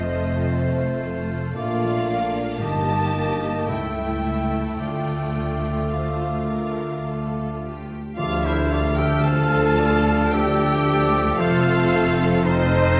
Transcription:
Already playing: double bass section F1, cello section F2, harp F3 A3 C4 F4 A4 F5, french horn section A3 C4, bassoon A3, viola section A3 F4, clarinet F4, violin section A4 C5 D#5, oboe C5, flute section D#5
0.01 harp C5
0.28 harp F5
0.52 harp C5
0.79 harp F4
1.05 harp C4
1.31 harp F4
1.55 double bass section A#1, harp A#2, cello section A#2, french horn section A3 D4, bassoon A3, viola section A#3 F4, clarinet F4, oboe D5, violin section D5 F5, flute section F5
1.83 harp F3
2.10 harp D4
2.36 harp F4
2.60 double bass section G1, cello section G2, harp G2, french horn section A#3 D#4, bassoon A#3, violin section G4 D#5 A5, clarinet G4, viola section G4, oboe D#5, flute section A5
2.88 harp G3
3.16 harp A#3
3.43 harp D#4
3.68 cello section C#2, double bass section C#2, harp C#3, viola section A3 E4, bassoon A3, french horn section A3 E4, clarinet A4, violin section A4 E5 G5, oboe E5, flute section G5
3.98 harp G3
4.25 harp A3
4.52 harp E4
4.78 cello section D2, double bass section D2, harp D3, french horn section A3 F4, viola section F4, violin section D5 G5, oboe D5, flute section G5
5.09 harp D4
5.37 harp A3
5.65 harp F4
5.90 french horn section A3 F4, harp A4, violin section C5 F5, flute section F5
6.21 harp F4
6.50 harp A4, violin section A#4
6.78 harp F4
7.05 harp A4, violin section A4
7.35 harp A3
7.63 harp D4, violin section G4
7.91 harp A3
8.16 cello section D2, double bass section D2, harp D3, french horn section F3 D4, bassoon A3, clarinet F4, violin section F4 F5, trumpet section A4, oboe D5, flute section F6, tam-tam
8.44 harp D4, clarinet E4, violin section E4 E5, oboe C5
8.70 harp A3, clarinet F4, violin section F4 F5, oboe D5
8.97 harp F4, clarinet G4, violin section G4 G5, oboe E5
9.24 bassoon C4, viola section F4, clarinet A4, harp A4, violin section A4 A5, oboe F5
9.51 harp F4
9.79 bassoon D4
10.05 harp F4
10.31 bassoon D4, viola section G4, clarinet G4, violin section G4 G5, harp A4, oboe E5, flute section E6
10.59 harp A3
10.87 flute section D6
11.12 harp A3
11.37 double bass section F1, cello section F2, harp F3, bassoon A3, french horn section C4, clarinet F4, violin section F4 F5, viola section A4, oboe C5, flute section F6
11.65 harp A3
12.18 harp F4
12.44 bassoon C4, clarinet D#4, violin section D#4 D#5, harp A4, oboe C5, viola section C5, flute section F6
12.71 harp C5

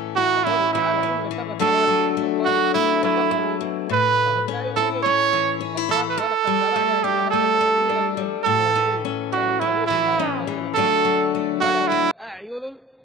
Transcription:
Already playing: steel-string acoustic guitar A2 E3 C#4
0.16 steel-string acoustic guitar E4, trumpet F#4
0.44 steel-string acoustic guitar C#4, trumpet E4
0.73 steel-string acoustic guitar E3, trumpet E4
1.03 steel-string acoustic guitar C#4
1.31 steel-string acoustic guitar E3
1.59 steel-string acoustic guitar D3 F#3 A3 D4 F#4, trumpet A4
1.88 steel-string acoustic guitar F#3
2.17 steel-string acoustic guitar A3
2.45 steel-string acoustic guitar D4, trumpet F#4
2.74 steel-string acoustic guitar A3, trumpet E4
3.03 steel-string acoustic guitar F#3, trumpet E4
3.31 muted steel-string acoustic guitar stroke
3.61 steel-string acoustic guitar B2
3.89 steel-string acoustic guitar A2, trumpet B4
4.48 steel-string acoustic guitar C#4
4.76 steel-string acoustic guitar E4, trumpet A4
5.03 steel-string acoustic guitar C#4, trumpet C#5
5.33 steel-string acoustic guitar E3
5.61 steel-string acoustic guitar C#4
5.77 steel-string acoustic guitar E4
5.89 steel-string acoustic guitar E3, trumpet A4
6.10 trumpet B4
6.18 trumpet A4, muted steel-string acoustic guitar stroke
6.47 steel-string acoustic guitar G3
6.76 steel-string acoustic guitar A3
7.04 steel-string acoustic guitar D4, trumpet G4
7.30 steel-string acoustic guitar A3, trumpet A4
7.61 steel-string acoustic guitar G3
7.89 steel-string acoustic guitar D4
8.17 steel-string acoustic guitar G3
8.44 steel-string acoustic guitar A2, trumpet A4
8.76 steel-string acoustic guitar E3
9.05 steel-string acoustic guitar C#4
9.32 steel-string acoustic guitar E4, trumpet F#4
9.60 steel-string acoustic guitar C#4, trumpet E4
9.87 steel-string acoustic guitar E3, trumpet E4
10.20 steel-string acoustic guitar C#4
10.47 steel-string acoustic guitar E3
10.75 steel-string acoustic guitar D3 F#3 A3 D4 F#4, trumpet A4
11.05 steel-string acoustic guitar F#3
11.35 steel-string acoustic guitar A3
11.61 steel-string acoustic guitar D4, trumpet F#4
11.88 trumpet E4
11.92 steel-string acoustic guitar A3

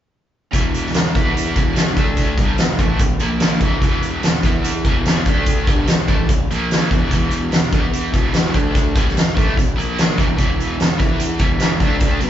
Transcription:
0.52 fingered electric bass E1, overdriven electric guitar E2 B2 E3, kick, closed hi-hat
0.74 closed hi-hat
0.86 snare
0.94 fingered electric bass E1, overdriven electric guitar E2 B2, snare, closed hi-hat
1.15 fingered electric bass E2, overdriven electric guitar E3 B3 E4, kick, closed hi-hat
1.37 closed hi-hat
1.56 fingered electric bass E1, overdriven electric guitar E2 B2 E3, kick, closed hi-hat
1.76 snare, closed hi-hat
1.96 fingered electric bass D2, overdriven electric guitar D3 A3 D4, kick, closed hi-hat
2.17 kick, closed hi-hat
2.38 fingered electric bass G1, overdriven electric guitar G2 D3 G3, kick, closed hi-hat
2.58 fingered electric bass E1, overdriven electric guitar E2 B2, snare, closed hi-hat
2.79 fingered electric bass A1, overdriven electric guitar A2 E3 A3, kick, closed hi-hat
2.99 fingered electric bass E1, overdriven electric guitar E2 B2, kick, closed hi-hat
3.19 fingered electric bass A#1, overdriven electric guitar A#2 F3 A#3, closed hi-hat
3.40 snare, closed hi-hat
3.60 fingered electric bass E1, overdriven electric guitar E2 B2 E3, kick, closed hi-hat
3.82 fingered electric bass E1, overdriven electric guitar E2 B2 E3, kick, closed hi-hat
4.02 closed hi-hat
4.23 fingered electric bass E1, overdriven electric guitar E2 B2, snare, closed hi-hat
4.43 fingered electric bass E2, overdriven electric guitar E3 B3 E4, kick, closed hi-hat
4.64 closed hi-hat
4.85 fingered electric bass E1, overdriven electric guitar E2 B2 E3, kick, closed hi-hat
5.05 snare, closed hi-hat
5.26 fingered electric bass D2, overdriven electric guitar D3 A3 D4, kick, closed hi-hat
5.46 kick, closed hi-hat
5.67 fingered electric bass G1, overdriven electric guitar G2 D3 G3, kick, closed hi-hat
5.87 fingered electric bass E1, overdriven electric guitar E2 B2, snare, closed hi-hat
6.08 fingered electric bass A1, overdriven electric guitar A2 E3 A3, kick, closed hi-hat
6.29 fingered electric bass E1, overdriven electric guitar E2 B2, kick, closed hi-hat
6.51 fingered electric bass A#1, overdriven electric guitar A#2 F3 A#3, closed hi-hat
6.71 snare, closed hi-hat
6.91 fingered electric bass E1, overdriven electric guitar E2 B2 E3, kick, closed hi-hat
7.11 fingered electric bass E1, overdriven electric guitar E2 B2 E3, kick, closed hi-hat
7.31 closed hi-hat
7.52 fingered electric bass E1, overdriven electric guitar E2 B2, snare, closed hi-hat
7.72 fingered electric bass E2, overdriven electric guitar E3 B3 E4, kick, closed hi-hat
7.93 closed hi-hat
8.13 fingered electric bass E1, overdriven electric guitar E2 B2 E3, kick, closed hi-hat
8.34 snare, closed hi-hat
8.54 fingered electric bass D2, overdriven electric guitar D3 A3 D4, kick, closed hi-hat
8.75 kick, closed hi-hat
8.95 fingered electric bass G1, overdriven electric guitar G2 D3 G3, kick, closed hi-hat
9.08 snare
9.14 fingered electric bass E1, overdriven electric guitar E2 B2, snare, closed hi-hat
9.35 fingered electric bass A1, overdriven electric guitar A2 E3 A3, kick, closed hi-hat
9.57 fingered electric bass E1, overdriven electric guitar E2 B2, kick, closed hi-hat
9.76 fingered electric bass A#1, overdriven electric guitar A#2 F3 A#3, closed hi-hat
9.98 snare, closed hi-hat
10.17 fingered electric bass E1, overdriven electric guitar E2 B2 E3, kick, closed hi-hat
10.36 fingered electric bass E1, overdriven electric guitar E2 B2 E3, kick, closed hi-hat
10.60 closed hi-hat
10.78 fingered electric bass E1, overdriven electric guitar E2 B2, snare, closed hi-hat
10.98 fingered electric bass E2, overdriven electric guitar E3 B3 E4, kick, closed hi-hat
11.19 closed hi-hat
11.39 fingered electric bass E1, overdriven electric guitar E2 B2 E3, kick, closed hi-hat
11.59 snare, closed hi-hat
11.80 fingered electric bass D2, overdriven electric guitar D3 A3 D4, kick, closed hi-hat
12.00 fingered electric bass D2, overdriven electric guitar D3 A3 D4, kick, closed hi-hat
12.20 fingered electric bass B1, overdriven electric guitar B2 F#3 B3, closed hi-hat

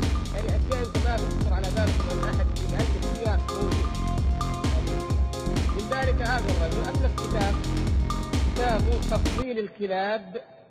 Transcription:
Already playing: wobble bass F1
0.02 kick, snare, closed hi-hat
0.15 high woodblock
0.25 wobble bass F1, closed hi-hat, open hi-hat
0.38 closed hi-hat
0.49 kick, closed hi-hat
0.61 wobble bass F1, closed hi-hat
0.72 closed hi-hat, open hi-hat, high woodblock
0.85 closed hi-hat
0.95 kick, snare, closed hi-hat
1.08 wobble bass G1
1.18 grand piano C4 F4 G#4, closed hi-hat, open hi-hat
1.31 wobble bass F1, closed hi-hat
1.41 kick, closed hi-hat
1.54 wobble bass F1
1.64 snare, closed hi-hat, open hi-hat
1.70 closed hi-hat
1.77 wobble bass F2, snare, closed hi-hat
1.87 wobble bass G1, kick, snare, closed hi-hat
2.00 snare, closed hi-hat, high woodblock
2.10 wobble bass F1, grand piano C4 F4 G#4, closed hi-hat, open hi-hat
2.23 closed hi-hat, high woodblock
2.33 wobble bass F1, string section C3 F3 G#3 F4, kick, closed hi-hat
2.56 snare, closed hi-hat, open hi-hat
2.69 wobble bass F1, closed hi-hat
2.79 kick, snare, closed hi-hat
2.92 wobble bass G1, snare
3.02 grand piano C4 F4 G#4, closed hi-hat, open hi-hat
3.15 closed hi-hat
3.25 kick, closed hi-hat
3.38 snare
3.49 grand piano C4 F4 G#4, closed hi-hat, open hi-hat, high woodblock
3.55 closed hi-hat
3.61 wobble bass F1, closed hi-hat
3.72 kick, snare, closed hi-hat
3.85 high woodblock
3.95 wobble bass F1, closed hi-hat, open hi-hat
4.08 closed hi-hat
4.18 kick, closed hi-hat
4.31 wobble bass F1, closed hi-hat
4.41 closed hi-hat, open hi-hat, high woodblock
4.54 closed hi-hat
4.64 kick, snare, closed hi-hat
4.77 wobble bass G1
4.87 grand piano C4 F4 G#4, closed hi-hat, open hi-hat
5.00 closed hi-hat
5.10 kick, closed hi-hat
5.33 grand piano C4 F4 G#4, closed hi-hat, open hi-hat
5.40 closed hi-hat
5.46 wobble bass F1, closed hi-hat
5.56 kick, snare, closed hi-hat
5.69 high woodblock
5.79 closed hi-hat, open hi-hat
5.92 closed hi-hat, high woodblock
6.02 wobble bass F1, string section D#4, kick, closed hi-hat
6.25 snare, closed hi-hat, open hi-hat
6.38 wobble bass F1, closed hi-hat
6.49 kick, snare, closed hi-hat
6.61 wobble bass G1, snare
6.72 grand piano C4 F4 G#4, closed hi-hat, open hi-hat
6.85 closed hi-hat
6.95 kick, closed hi-hat
7.08 snare
7.18 grand piano C4 F4 G#4, closed hi-hat, open hi-hat, high woodblock
7.24 closed hi-hat
7.31 wobble bass F1, closed hi-hat
7.41 kick, snare, closed hi-hat
7.54 high woodblock
7.64 wobble bass F1, snare, closed hi-hat, open hi-hat
7.77 snare, closed hi-hat
7.87 kick, closed hi-hat
8.00 wobble bass F1, closed hi-hat
8.10 closed hi-hat, open hi-hat, high woodblock
8.23 closed hi-hat
8.33 kick, snare, closed hi-hat
8.46 wobble bass G1
8.56 grand piano C4 F4 G#4, snare, closed hi-hat, open hi-hat
8.69 wobble bass D#1, closed hi-hat
8.79 kick, closed hi-hat
8.92 snare, closed hi-hat
9.02 wobble bass D#1, open hi-hat
9.09 closed hi-hat
9.15 wobble bass F1, kick, closed hi-hat
9.25 snare, closed hi-hat
9.38 high woodblock

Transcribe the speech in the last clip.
يعني أشياء أنت ما تخطر على بالكم ان أحد يألف فيها موجود تأليف فيها. من ذلك هذا الرجل ألف كتاب كتاب تفضيل الكلاب